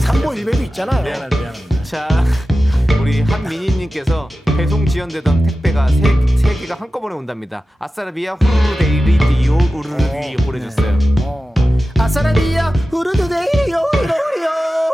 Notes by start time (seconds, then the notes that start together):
0.13 kick, cross-stick, closed hi-hat
0.36 closed hi-hat
0.53 kick, closed hi-hat
0.76 closed hi-hat
0.92 kick, closed hi-hat
1.14 closed hi-hat
1.31 kick, cross-stick, closed hi-hat
1.54 closed hi-hat
1.71 kick, closed hi-hat
1.94 closed hi-hat
2.10 B1, kick, closed hi-hat
2.33 closed hi-hat
2.50 C#2, kick, open hi-hat
2.72 B1, closed hi-hat
2.89 A1, kick, cross-stick, closed hi-hat
3.12 closed hi-hat
3.29 kick, cross-stick, closed hi-hat
3.52 closed hi-hat
3.68 kick, closed hi-hat
3.91 closed hi-hat
4.07 kick, closed hi-hat
4.30 closed hi-hat
4.47 D2, kick, cross-stick, closed hi-hat
4.70 closed hi-hat
4.87 kick, closed hi-hat
5.10 closed hi-hat
5.26 E2, kick, closed hi-hat
5.49 closed hi-hat
5.65 C#2, kick, closed hi-hat
5.88 D2, closed hi-hat
6.04 B1, kick, cross-stick, closed hi-hat
6.27 closed hi-hat
6.44 kick, cross-stick, open hi-hat
6.67 closed hi-hat
8.41 C#2, kick, crash
8.64 closed hi-hat
8.81 D2, kick, closed hi-hat
9.05 C#2
9.20 B1, kick, cross-stick, closed hi-hat
9.43 closed hi-hat
9.60 kick, closed hi-hat
9.82 closed hi-hat
9.99 kick, closed hi-hat
10.22 closed hi-hat
10.38 kick, closed hi-hat
10.77 C#2, kick, cross-stick, closed hi-hat
11.00 closed hi-hat
11.17 kick, closed hi-hat
11.56 B1, kick, closed hi-hat
11.79 closed hi-hat
11.96 G#1, kick, closed hi-hat
12.19 A1, closed hi-hat
12.35 F#1, kick, cross-stick, closed hi-hat
12.58 closed hi-hat
12.75 kick, closed hi-hat
13.14 kick, closed hi-hat
13.37 closed hi-hat
13.54 kick, closed hi-hat
13.93 kick, cross-stick, closed hi-hat